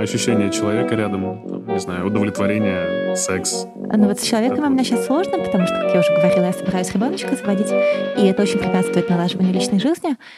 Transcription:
0.04 G1 B4
0.28 G3 B3 E4
0.51 D2
0.74 G3 B3
0.97 F#1 F#4
1.21 F#3 A#3
1.43 F#1
1.67 F#3 A#3 G4
1.89 G1 B4
2.12 G3 B3
2.35 G1 D5
2.54 D5
2.59 G3 B3 C#5
2.82 F#1
3.06 F#3 A#3
3.29 F#1 F#4
3.35 G4
3.42 F#4
3.51 F#3 A#3
3.75 G1
3.97 G3 B3
4.21 D2
4.44 G3 B3
4.67 F#1
4.90 F#3 A#3 A#4
5.07 D5
5.13 C#2 C#5
5.37 F#3 A#3
5.59 F#1 E5
5.82 F#3 A#3 D5
6.06 C#2
6.28 F#3 A#3
6.51 F#1 C#5, kick
6.64 snare
6.74 F#3 A#3, snare
6.88 snare
6.99 C#2, snare
7.11 snare
7.21 F#3 A#3 B4, snare
7.44 G1 C#5, kick
7.68 G3 B3 D5, snare
7.80 snare
7.91 G1 C#5, snare
8.03 snare
8.14 G3 B3 B4, snare
8.37 F#1 A#4, kick
8.49 snare
8.60 F#3 A#3, snare
8.72 snare
8.83 F#1, snare
8.96 snare
9.07 F#3 A#3, snare
9.30 G1, kick
9.42 snare
9.54 G3 B3, snare
9.67 snare
9.76 D2, snare

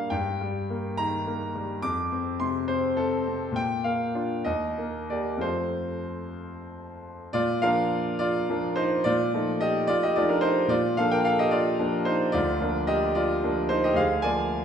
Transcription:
Already playing: A#2 G3 A#3 D4 F5 G5
0.10 G2 G5
0.41 G3
0.70 A#3
0.97 D#3 A#5
1.27 A#3
1.55 G3
1.82 F2 D6
2.12 C4
2.40 C3 C6
2.68 C4 C5
2.97 C3 A4
3.28 C4
3.52 A#2
3.56 G5
3.84 A#3 F5
4.15 D4 F4
4.45 D#2 D#5
4.78 A#3
5.10 A#3 G4 D5
5.37 F2 F3 A3 F4
5.41 C5
7.33 A#2 F4 D5
7.62 F3 A#3 D4 A#4 F5
8.19 F4 D5
8.50 F3 A#3 D4
8.76 D#4 C5
9.04 A#2 F4 D5
9.34 F3 A3 D#4
9.61 G4 D#5
9.87 F4 D5
10.03 G4 D#5
10.16 F3 A3 D#4 F4 D5
10.29 D4 A#4
10.41 D#4 C5
10.68 A#2 F4 D5
10.97 F3 A#3 D4 A4 F5
11.12 A#4 G5
11.25 A4 F5
11.39 G4 D#5
11.51 F4 D5
11.79 F3 A#3 D4
12.05 D#4 C5
12.32 D2 F4 D5
12.60 F3 A#3 D4
12.87 G4 D#5
13.15 F4 D5
13.44 F3 A#3 D4
13.69 D#4 C5
13.84 G4 D#5
13.94 D2 G#4 F5
14.22 F3 A#3 F4 D5 G#5

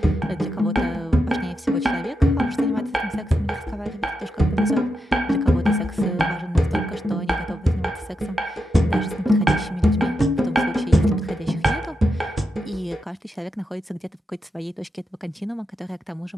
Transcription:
0.03 F#3, bombo low, cowbell, djembe bass, low conga
0.22 E3, bombo rim, djembe slap, high conga
0.40 F#3, bombo rim, cowbell
0.58 G#3, bombo rim
0.76 B3, bombo rim, cowbell, djembe slap, djembe tone, djembe bass
0.95 bombo rim, high conga
1.13 B3, bombo low, cowbell, high conga, low conga
1.30 B3, bombo rim, cowbell, djembe slap
1.49 bombo rim, high conga
1.67 C#4, cowbell, high conga
1.85 B3, bombo rim, djembe slap, djembe tone
2.04 bombo rim, cowbell
2.21 C#4, bombo low, cowbell, djembe bass, low conga
2.39 B3, bombo rim, djembe slap, high conga
2.58 C#4, bombo rim, cowbell, djembe slap
2.70 C#4
2.76 B3, bombo rim
2.94 bombo rim, cowbell, djembe slap, djembe tone
3.13 bombo rim, high conga
3.31 bombo low, cowbell, high conga, low conga
3.49 bombo rim, cowbell, djembe slap
3.67 bombo rim, high conga, djembe bass
3.86 cowbell, high conga
4.03 bombo rim, djembe slap, djembe tone
4.21 bombo rim, cowbell
4.39 F#3, bombo low, cowbell, djembe bass, low conga
4.57 G#3, bombo rim, djembe slap, high conga
4.70 C#4
4.75 B3, bombo rim, cowbell, djembe slap
4.95 bombo rim
5.11 B3, bombo rim, cowbell, djembe slap, djembe bass
5.29 C#4, bombo rim, high conga
5.47 B3, bombo low, cowbell, high conga, low conga
5.66 G#3, bombo rim, cowbell, djembe slap
5.84 bombo rim, high conga, djembe bass
5.98 F#3 G#3
6.03 cowbell, high conga
6.19 E3, bombo rim, djembe slap, djembe tone
6.39 bombo rim
6.55 E3, bombo low, cowbell, djembe bass, low conga
6.74 F#3, bombo rim, djembe slap, high conga
6.93 cowbell, high conga
7.05 G#3
7.11 F#3, djembe slap, high conga
7.29 bombo rim, cowbell, djembe slap, djembe tone, djembe bass
7.48 high conga
7.66 bombo low, cowbell, high conga, low conga
7.84 bombo rim, cowbell, djembe bass
8.02 bombo rim, djembe bass
8.20 cowbell, high conga, djembe bass
8.38 bombo rim, djembe slap, high conga
8.56 bombo rim, cowbell, djembe slap, high conga
8.74 E3, bombo low, cowbell, high conga, djembe bass, low conga, shekere
8.93 F#3, bombo rim
9.11 bombo rim, cowbell, djembe slap, high conga
9.26 G#3 B3
9.30 high conga
9.41 G#3
9.47 F#3, bombo rim, cowbell, djembe tone, djembe bass, low conga, shekere
9.65 bombo rim, djembe slap
9.83 G#3, bombo rim, bombo low, cowbell, high conga
10.01 B3, bombo rim, cowbell, high conga
10.19 C#4, djembe slap, high conga, djembe bass, low conga, shekere
10.38 B3, bombo rim, cowbell, high conga
10.56 B3, bombo rim, djembe tone
10.74 B3, cowbell, djembe slap
10.92 E3, bombo low, cowbell, high conga, djembe bass, low conga, shekere
11.04 G#3
11.12 F#3
11.28 bombo rim, cowbell, djembe slap, high conga
11.47 E3, high conga
11.65 bombo rim, cowbell, djembe tone, djembe bass, low conga, shekere
11.83 bombo rim, djembe slap
12.01 bombo rim, bombo low, cowbell, high conga
12.20 bombo rim, cowbell, high conga
12.37 djembe slap, high conga, djembe bass, low conga, shekere
12.56 bombo rim, cowbell, high conga
12.73 djembe tone
12.91 cowbell, djembe slap

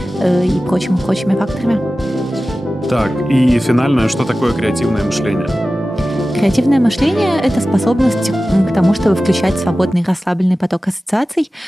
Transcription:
Already playing: G1
0.00 F3 B3
0.14 B3 F4 G4
0.31 B3 F4 G4
0.47 D2 A4, concert bass drum, snare
0.64 B3 F4 G4 B4
0.82 B3 F4 G4, snare
0.97 C2 E3 C4 C5, concert bass drum, snare
1.15 G3 E4 G4
1.31 G3 E4 G4 C5
1.48 G1 D5, concert bass drum, snare
1.64 G3 E4 G4 C5
1.81 G3 E4 G4
1.98 C2 C5, concert bass drum, snare
2.14 G3 E4 G4
2.31 G3 E4 G4 E5
2.48 G1 A4, concert bass drum, snare
2.65 G3 E4 G4 B4
2.81 G3 E4 G4, snare
2.98 D2 F3 D4 A4, concert bass drum, snare, crash
3.14 A3 D4 F4 C5
3.32 A3 D4 F4
3.48 A1 D5, concert bass drum, snare
3.64 A3 D4 F4 A4
3.81 A3 D4 F4 B4
3.97 A1 G3 C#4 C#5, concert bass drum, snare
4.14 A3 C#4 G4 A4
4.32 A3 C#4 G4
4.47 E2 B4, concert bass drum, snare
4.65 A3 C#4 G4 C#5
4.82 A3 C#4 G4, snare
4.97 D2 F3 A3 D5, concert bass drum, snare
5.15 A3 D4 F4
5.31 A3 D4 F4 D5
5.48 A1 E5, concert bass drum, snare
5.65 A3 D4 F4 D5
5.82 A3 D4 F4
5.98 D2 D5, concert bass drum, snare
6.15 A3 D4 F4
6.32 A3 D4 F4 F5
6.48 A1, concert bass drum, snare
6.65 A3 D4 F4
6.82 A3 D4 F4
6.98 G2 E3 B3 B4, concert bass drum, snare, crash
7.15 B3 E4 D5
7.32 B3 E4
7.49 G2 E5, concert bass drum, snare
7.65 B3 E4 A4
7.82 B3 E4 B4
7.98 A2 A3 C5, concert bass drum, snare
8.15 A3 E4
8.32 A3 E4 F5
8.48 E2 E5, concert bass drum, snare
8.66 A3 E4
8.82 A3 E4 E5, snare
8.98 F2 D3 A4, concert bass drum, snare
9.15 A3 D4 F4 C5
9.31 A3 D4 F4
9.48 F2 D5, concert bass drum, snare
9.65 A3 D4 F4 G4
9.81 A3 D4 F4 A4

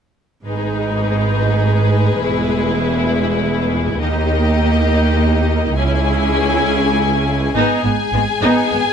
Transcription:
0.46 G#1 G#2 G#3 D#4 G#4 B4
2.23 E1 E2 E4
4.00 D#2 A#3 D#4 G4 D#5
5.76 C#2 C#4 E4 G#4 G#5
7.54 G#1 G#2 B3 D#4 G#4 G#5
7.84 G#1 G#2 B3
8.13 G#1 G#2 G#3 B3
8.42 G#1 G#2 B3 D#4
8.72 G#1 G#2 B3

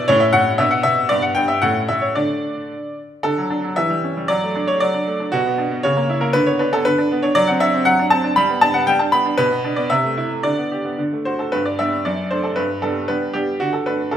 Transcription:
0.08 A2 C#4 E4 C#5
0.20 E5
0.33 A2 F#5
0.58 B2 B3 D4 E5
0.71 F#5
0.83 B2 E5
1.09 G2 B3 D4 D5
1.22 F#5
1.35 G2 G5
1.48 E5
1.62 A2 A3 C#4 F#5
1.88 A2 E5
2.01 C#5
2.15 D3 A3 D4 D5
3.23 D3 A4
3.38 F#3
3.50 D4
3.64 F#3
3.76 E3 E5
3.90 G3
4.04 C#4
4.17 G3
4.28 F#3 D5
4.43 A3
4.56 D4
4.68 A3 C#5
4.80 F#3 D5
4.94 D4
5.07 A3
5.20 D4
5.32 B2 F#4
5.46 B3
5.58 D4
5.71 B3
5.83 C#3 C#5
5.97 A#3
6.09 E4
6.21 A#3 A#4
6.33 D3 B4
6.46 B3 C#5
6.59 D4 B4
6.73 B3 A4
6.85 D3 B4
6.98 D4
7.12 B3
7.23 D4 C#5
7.35 F#3 D5
7.48 C4 F#5
7.60 D4 E5
7.74 C4
7.85 F#3 F#5
7.99 D4
8.10 C4 A5
8.24 D4
8.36 G3 B5
8.49 B3
8.61 D4 A5
8.74 B3 F#5
8.87 G3 G5
8.99 D4 A5
9.12 B3 B5
9.26 D4
9.38 B2 B4
9.51 B3
9.64 D4
9.76 B3 D5
9.90 C3 E5
10.04 A3
10.17 E4
10.31 A3
10.43 D3 D5
10.58 B3
10.72 G4
10.85 B3
10.98 D3
11.13 A3
11.25 F#4 C5
11.39 A3 A4
11.52 G2 B4
11.65 D5
11.79 G3 B3 D4 E5
12.05 F#2 D5
12.31 A3 D4 C5
12.43 A4
12.56 G2 B4
12.82 G3 B3 D4 A4
13.08 G3 B3 D4 B4
13.34 G3 B3 D4 G4
13.60 D3 F#4
13.73 A4
13.86 A3 D4 B4
14.11 C#3 A4

